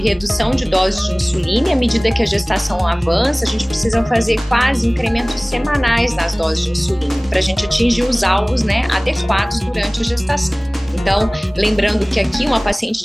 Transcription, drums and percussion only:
0.07 kick, closed hi-hat
0.20 closed hi-hat, high conga
0.30 kick, closed hi-hat
0.43 low conga
0.53 kick, closed hi-hat
0.65 closed hi-hat
0.75 snare, clap, closed hi-hat
0.88 closed hi-hat
0.98 closed hi-hat
1.11 closed hi-hat
1.21 kick, closed hi-hat
1.33 snare, low conga
1.43 kick, closed hi-hat
1.56 snare, closed hi-hat
1.66 snare, clap, closed hi-hat
1.79 closed hi-hat, high conga
1.89 closed hi-hat
2.01 closed hi-hat, muted conga, high conga
2.11 kick, closed hi-hat
2.24 low conga
2.34 kick, closed hi-hat
2.47 closed hi-hat
2.57 snare, clap, closed hi-hat
2.70 closed hi-hat
2.79 kick, closed hi-hat, muted conga
2.92 closed hi-hat
3.02 kick, closed hi-hat
3.14 low conga
3.25 snare, closed hi-hat
3.38 closed hi-hat
3.47 snare, clap, closed hi-hat
3.60 snare, closed hi-hat, high conga
3.70 closed hi-hat
3.83 kick, closed hi-hat, high conga
3.93 kick, closed hi-hat
4.06 low conga
4.15 kick, closed hi-hat
4.28 closed hi-hat
4.38 snare, clap, closed hi-hat
4.51 closed hi-hat
4.61 closed hi-hat
4.74 closed hi-hat
4.83 kick, closed hi-hat
4.97 snare, low conga
5.06 kick, closed hi-hat
5.19 snare, closed hi-hat
5.29 snare, clap, closed hi-hat
5.42 closed hi-hat, high conga
5.52 closed hi-hat
5.64 closed hi-hat, muted conga, high conga
5.75 kick, closed hi-hat
5.87 closed hi-hat, low conga
5.97 kick, closed hi-hat
6.10 closed hi-hat
6.20 snare, clap, closed hi-hat
6.33 closed hi-hat
6.43 closed hi-hat, open hi-hat, muted conga
6.56 closed hi-hat
6.66 closed hi-hat
6.78 closed hi-hat, muted conga, low conga
6.88 kick, closed hi-hat
7.01 snare, closed hi-hat
7.11 snare, clap, closed hi-hat
7.23 snare, closed hi-hat, high conga
7.34 snare, closed hi-hat
7.47 closed hi-hat, high conga
7.57 kick, closed hi-hat
7.70 low conga
7.79 kick, closed hi-hat
7.92 closed hi-hat
8.02 snare, clap, closed hi-hat
8.15 closed hi-hat
8.25 closed hi-hat
8.38 closed hi-hat
8.47 kick, closed hi-hat
8.61 snare, low conga
8.70 kick, closed hi-hat
8.83 snare, closed hi-hat
8.93 snare, clap, closed hi-hat
9.06 closed hi-hat, high conga
9.15 closed hi-hat
9.29 closed hi-hat, muted conga, high conga
9.38 kick, closed hi-hat
9.52 low conga
9.61 kick, closed hi-hat
9.74 closed hi-hat
9.84 snare, clap, closed hi-hat
9.97 closed hi-hat
10.07 kick, closed hi-hat, muted conga
10.20 closed hi-hat
10.29 kick, closed hi-hat
10.43 low conga
10.52 snare, closed hi-hat
10.65 closed hi-hat
10.75 snare, clap, closed hi-hat
10.87 snare, closed hi-hat, high conga
10.98 closed hi-hat
11.10 kick, closed hi-hat, high conga
11.20 kick, closed hi-hat
11.34 low conga
11.43 kick, closed hi-hat
11.56 closed hi-hat
11.66 snare, clap, closed hi-hat
11.78 closed hi-hat
11.88 snare, closed hi-hat
12.01 snare, closed hi-hat
12.11 snare, closed hi-hat
12.24 snare, closed hi-hat, low conga
12.34 snare, closed hi-hat
12.46 snare, closed hi-hat
12.56 snare, clap, closed hi-hat

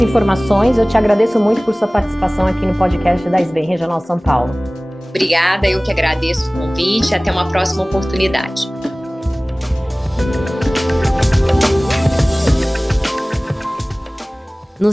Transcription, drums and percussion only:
0.00 kick, closed hi-hat
0.17 closed hi-hat
0.46 closed hi-hat
0.63 closed hi-hat
0.88 closed hi-hat
1.10 closed hi-hat
1.36 closed hi-hat
1.54 finger snap, snare, closed hi-hat
1.81 closed hi-hat
1.98 kick
2.02 closed hi-hat
2.28 snare, closed hi-hat
2.43 kick
2.47 closed hi-hat
2.73 snare, closed hi-hat
2.91 kick, closed hi-hat
3.17 closed hi-hat
3.37 finger snap, snare, closed hi-hat
3.64 closed hi-hat
3.81 closed hi-hat
4.10 closed hi-hat
4.26 kick, closed hi-hat
4.53 closed hi-hat
4.75 closed hi-hat
5.01 closed hi-hat
5.18 finger snap, snare, closed hi-hat
5.45 closed hi-hat
5.62 kick
5.66 closed hi-hat
5.92 snare, closed hi-hat
6.12 closed hi-hat
6.38 kick, snare, closed hi-hat
6.55 closed hi-hat
6.82 closed hi-hat
7.01 finger snap, snare, closed hi-hat
7.28 kick, closed hi-hat
7.45 closed hi-hat
7.74 closed hi-hat
7.91 closed hi-hat
8.16 closed hi-hat
8.39 closed hi-hat
8.65 closed hi-hat
8.82 finger snap, snare, closed hi-hat
9.09 closed hi-hat
9.26 kick
9.30 closed hi-hat
9.57 snare, closed hi-hat
9.71 kick
9.75 closed hi-hat
10.02 snare, closed hi-hat
10.19 kick, closed hi-hat
10.45 closed hi-hat
10.65 finger snap, snare, closed hi-hat
10.91 closed hi-hat
11.09 open hi-hat
11.37 closed hi-hat
11.53 kick, closed hi-hat
11.80 closed hi-hat
12.02 closed hi-hat
12.28 closed hi-hat
12.45 finger snap, snare, closed hi-hat

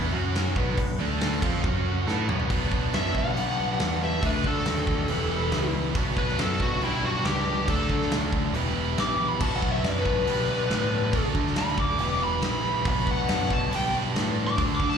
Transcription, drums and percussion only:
0.35 snare, open hi-hat
0.56 kick
0.78 kick, open hi-hat
1.21 snare, open hi-hat
1.33 snare
1.42 kick, crash
1.64 kick
2.08 snare
2.29 mid tom
2.40 floor tom
2.50 kick, open hi-hat
2.72 kick
2.93 snare, open hi-hat
3.05 snare
3.15 kick
3.37 open hi-hat
3.79 snare, open hi-hat
4.23 kick, open hi-hat
4.44 kick
4.65 snare, open hi-hat
4.77 snare
4.87 kick
5.08 open hi-hat
5.51 snare, open hi-hat
5.95 kick, open hi-hat
6.17 kick
6.28 snare
6.38 snare, open hi-hat
6.60 kick
6.81 open hi-hat
7.25 snare, open hi-hat
7.68 kick, open hi-hat
7.90 kick
8.01 snare
8.11 snare, open hi-hat
8.33 kick
8.54 open hi-hat
8.97 snare, open hi-hat
9.41 kick, crash
9.62 kick
9.84 snare, open hi-hat
10.05 kick
10.27 open hi-hat
10.70 snare, open hi-hat
11.13 kick, open hi-hat
11.35 kick
11.47 snare
11.56 snare, open hi-hat
11.68 snare
11.78 kick
11.99 open hi-hat
12.42 snare, open hi-hat
12.85 kick, open hi-hat
13.07 kick
13.28 snare, open hi-hat
13.51 kick
13.72 open hi-hat
14.16 snare, open hi-hat
14.58 kick, open hi-hat
14.80 kick
14.92 snare

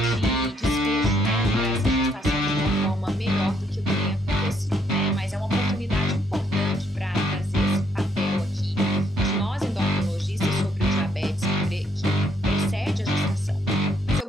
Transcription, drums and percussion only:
0.03 ride
0.23 kick, snare, ride
0.44 ride
0.64 kick, snare, ride
0.85 ride
1.04 kick, snare, ride
1.25 ride
1.44 kick, snare, ride
1.65 ride
1.84 kick, snare, ride
2.05 ride
2.25 kick, snare, ride
2.47 snare
2.57 snare
2.66 kick, open hi-hat
3.07 snare, open hi-hat
3.48 open hi-hat
3.89 snare, open hi-hat
4.30 kick, open hi-hat
4.71 snare, open hi-hat
5.12 open hi-hat
5.52 snare, open hi-hat
5.92 kick, open hi-hat
6.33 snare, open hi-hat
6.74 open hi-hat
7.15 snare, open hi-hat
7.56 kick, open hi-hat
7.97 snare, open hi-hat
8.38 open hi-hat
8.79 snare, open hi-hat
9.19 kick, open hi-hat
9.61 snare, open hi-hat
10.01 open hi-hat
10.42 snare, open hi-hat
10.82 kick, open hi-hat
11.22 snare, open hi-hat
11.63 open hi-hat
12.04 snare, open hi-hat
12.45 kick, open hi-hat
12.86 snare, open hi-hat
13.27 open hi-hat
13.69 snare, open hi-hat
14.09 kick, open hi-hat

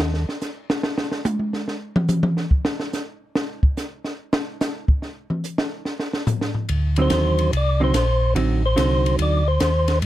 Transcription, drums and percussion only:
0.14 snare
0.29 snare
0.41 snare, hi-hat pedal
0.70 snare
0.83 snare
0.98 snare
1.12 snare
1.25 hi-hat pedal, high tom
1.39 high tom
1.53 snare
1.68 snare
1.96 mid tom
2.08 hi-hat pedal, mid tom
2.23 mid tom
2.37 snare
2.51 kick
2.65 snare
2.80 snare
2.93 snare, hi-hat pedal
3.35 snare
3.63 kick
3.77 snare, hi-hat pedal
4.04 snare
4.33 snare
4.61 snare, hi-hat pedal
4.88 kick
5.02 snare
5.30 mid tom
5.44 hi-hat pedal
5.58 snare
5.85 snare
6.00 snare
6.13 snare
6.27 floor tom, hi-hat pedal
6.41 snare
6.55 floor tom
6.69 ride
6.96 ride
7.10 snare, hi-hat pedal, ride
7.38 ride
7.53 ride
7.94 snare, hi-hat pedal, ride
8.36 ride
8.77 snare, hi-hat pedal, ride
9.06 ride
9.19 ride
9.60 snare, hi-hat pedal, ride
9.88 snare, ride
10.02 ride

